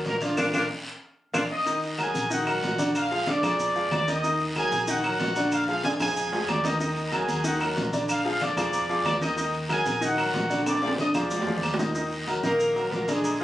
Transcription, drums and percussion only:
0.05 high conga, low timbale, short guiro, maracas
0.21 high conga, high timbale, short guiro, maracas
0.37 high conga, high timbale, long guiro, claves, maracas
0.53 high conga, high timbale, long guiro, claves, maracas
1.34 high conga, high timbale, long guiro, claves, maracas
1.66 high conga, low agogo, long guiro, maracas
1.83 high conga, low agogo, maracas
1.98 high conga, low timbale, low agogo, short guiro, claves, maracas
2.15 high conga, low agogo, short guiro, maracas
2.31 long guiro, maracas
2.47 high conga, low agogo, claves, maracas
2.63 high conga, low timbale, short guiro, maracas
2.79 high conga, low agogo, short guiro, maracas
2.95 low agogo, long guiro, claves, maracas
3.11 high conga, maracas
3.27 high conga, low timbale, low agogo, short guiro, maracas
3.43 low conga, low agogo, short guiro, claves, maracas
3.59 high conga, low conga, low agogo, long guiro, maracas
3.75 high conga, maracas
3.91 high conga, low timbale, low agogo, short guiro, claves, maracas
4.08 low agogo, short guiro, maracas
4.24 high conga, low agogo, long guiro, maracas
4.40 high conga, low agogo, maracas
4.56 high conga, low timbale, low agogo, short guiro, claves, maracas
4.72 high conga, low agogo, short guiro, maracas
4.88 high conga, long guiro, maracas
5.04 high conga, low agogo, claves, maracas
5.20 high conga, low timbale, short guiro, maracas
5.36 low agogo, short guiro, maracas
5.52 high conga, low agogo, long guiro, claves, maracas
5.68 high conga, maracas
5.84 high conga, high timbale, low agogo, short guiro, maracas
6.00 low conga, high timbale, low agogo, short guiro, claves, maracas
6.16 high conga, low conga, low agogo, long guiro, maracas
6.32 high conga, low timbale, maracas
6.48 high conga, low timbale, low agogo, short guiro, claves, maracas
6.64 high conga, low timbale, low agogo, short guiro, maracas
6.80 low agogo, long guiro, maracas
6.96 high conga, low agogo, maracas
7.12 high conga, low timbale, low agogo, short guiro, claves, maracas
7.28 high conga, low agogo, short guiro, maracas
7.44 high conga, long guiro, maracas
7.61 high conga, low agogo, claves, maracas
7.77 high conga, low timbale, short guiro, maracas
7.93 high conga, low agogo, short guiro, maracas
8.09 low agogo, long guiro, claves, maracas
8.25 high conga, maracas
8.41 high conga, low timbale, low agogo, short guiro, maracas
8.57 low conga, low agogo, short guiro, claves, maracas
8.73 high conga, low conga, low agogo, long guiro, maracas
8.89 high conga, maracas
9.05 high conga, low timbale, low agogo, short guiro, claves, maracas
9.21 high conga, low agogo, short guiro, maracas
9.38 high conga, low agogo, long guiro, maracas
9.54 high conga, low agogo, maracas
9.70 high conga, low timbale, low agogo, short guiro, claves, maracas
9.86 high conga, low agogo, short guiro, maracas
10.02 high conga, long guiro, maracas
10.18 high conga, low agogo, claves, maracas
10.34 high conga, low timbale, short guiro, maracas
10.50 low agogo, short guiro, maracas
10.66 high conga, high timbale, low agogo, long guiro, claves, maracas
10.77 high timbale
10.82 high conga, maracas
10.88 high timbale
10.98 high conga, low agogo, short guiro, maracas
11.14 low conga, low agogo, short guiro, claves, maracas
11.31 high conga, low timbale, low agogo, long guiro, maracas
11.42 low timbale
11.47 high conga, maracas
11.52 low timbale
11.58 high conga
11.63 low agogo, short guiro, claves, maracas
11.74 low timbale
11.79 low conga, low agogo, short guiro, maracas
11.85 low timbale
11.95 low agogo, long guiro, maracas
12.11 high conga, low agogo, maracas
12.27 high conga, low timbale, low agogo, short guiro, maracas
12.44 high conga, low agogo, short guiro, maracas
12.60 long guiro, maracas
12.76 high conga, low agogo, maracas
12.92 high conga, low timbale, short guiro, maracas
13.08 high conga, low agogo, short guiro, maracas
13.24 high conga, low agogo, long guiro, maracas
13.40 high conga, maracas

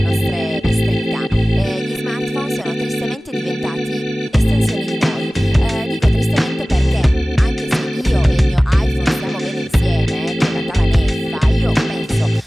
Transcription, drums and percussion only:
4.34 kick, closed hi-hat
4.69 closed hi-hat
4.88 closed hi-hat
5.01 snare, closed hi-hat
5.35 closed hi-hat
5.54 kick, closed hi-hat
5.69 closed hi-hat
6.02 kick, closed hi-hat
6.36 snare, closed hi-hat
6.70 open hi-hat
7.04 kick, closed hi-hat
7.38 kick, closed hi-hat
7.58 closed hi-hat
7.71 snare, closed hi-hat
8.05 closed hi-hat
8.24 kick, closed hi-hat
8.39 kick, closed hi-hat
8.58 kick
8.72 kick, closed hi-hat
9.06 snare, closed hi-hat
9.27 snare
9.39 open hi-hat
9.74 kick, closed hi-hat
10.08 closed hi-hat
10.27 closed hi-hat
10.40 snare, closed hi-hat
10.75 closed hi-hat
10.93 kick, closed hi-hat
11.08 closed hi-hat
11.41 kick, closed hi-hat
11.75 snare, closed hi-hat
12.09 open hi-hat

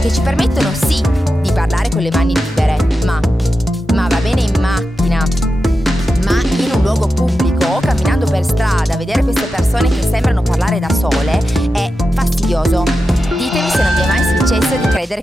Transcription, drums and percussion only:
0.02 closed hi-hat
0.10 closed hi-hat
0.17 closed hi-hat
0.39 kick, closed hi-hat
0.60 snare, clap, closed hi-hat
0.83 kick, closed hi-hat
0.90 closed hi-hat
0.97 closed hi-hat
1.05 kick, closed hi-hat
1.27 closed hi-hat
1.49 closed hi-hat
1.70 closed hi-hat
1.78 closed hi-hat
1.85 closed hi-hat
1.92 closed hi-hat
2.14 kick, closed hi-hat
2.36 snare, clap, closed hi-hat
2.57 kick, closed hi-hat
2.80 kick, closed hi-hat
2.91 snare
3.02 closed hi-hat
3.24 kick, closed hi-hat
3.46 closed hi-hat
3.53 closed hi-hat
3.60 closed hi-hat
3.67 closed hi-hat
3.89 kick, closed hi-hat
4.11 snare, clap, closed hi-hat
4.33 kick, closed hi-hat
4.40 closed hi-hat
4.48 closed hi-hat
4.55 kick, closed hi-hat
4.77 closed hi-hat
4.99 closed hi-hat
5.21 closed hi-hat
5.26 closed hi-hat
5.32 closed hi-hat
5.37 closed hi-hat
5.42 closed hi-hat
5.64 kick, closed hi-hat
5.86 snare, clap, closed hi-hat
6.08 kick, closed hi-hat
6.15 closed hi-hat
6.23 closed hi-hat
6.30 kick, snare, closed hi-hat
6.37 snare
6.45 snare
6.52 snare, closed hi-hat
6.59 snare, closed hi-hat
6.67 snare
6.74 kick, closed hi-hat
6.96 closed hi-hat
7.03 closed hi-hat
7.10 closed hi-hat
7.17 closed hi-hat
7.40 kick, closed hi-hat
7.61 snare, clap, closed hi-hat
7.83 kick, closed hi-hat
7.91 closed hi-hat
7.98 closed hi-hat
8.05 kick, closed hi-hat
8.27 closed hi-hat
8.49 closed hi-hat
8.71 closed hi-hat
8.78 closed hi-hat
8.86 closed hi-hat
8.93 closed hi-hat
9.15 kick, closed hi-hat
9.36 snare, clap, closed hi-hat
9.58 kick, closed hi-hat
9.81 kick, closed hi-hat
9.91 snare
10.03 closed hi-hat
10.24 kick, closed hi-hat
10.46 closed hi-hat
10.53 closed hi-hat
10.61 closed hi-hat
10.68 closed hi-hat
10.90 kick, closed hi-hat
11.11 snare, clap, closed hi-hat
11.34 kick, closed hi-hat
11.41 closed hi-hat
11.48 closed hi-hat
11.56 kick, closed hi-hat
11.78 closed hi-hat
12.00 closed hi-hat
12.21 closed hi-hat
12.27 closed hi-hat
12.32 closed hi-hat
12.38 closed hi-hat
12.43 closed hi-hat
12.65 kick, closed hi-hat
12.87 snare, clap, closed hi-hat
13.09 kick, closed hi-hat
13.16 closed hi-hat
13.23 closed hi-hat
13.75 kick, closed hi-hat, crash
13.96 closed hi-hat
14.04 closed hi-hat
14.11 closed hi-hat
14.18 closed hi-hat
14.40 kick, closed hi-hat
14.62 snare, clap, closed hi-hat
14.84 kick, closed hi-hat
14.91 closed hi-hat

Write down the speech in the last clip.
che ci permettono sì di parlare con le mani libere, ma ma va bene in macchina, ma in un luogo pubblico o camminando per strada, vedere queste persone che sembrano parlare da sole è fastidioso. Ditemi se non vi è mai successo di credere